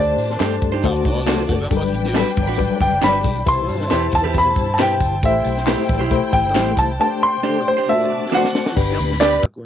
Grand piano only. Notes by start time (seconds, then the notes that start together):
0.00 D5
2.81 G5
3.04 B5
3.48 C6
4.15 A5
4.38 B5
4.74 A5
4.82 G5
5.25 E5
6.33 G5
6.79 A5
7.01 A5
7.23 C6
7.68 C5
7.89 E5
8.35 F#5
9.20 D5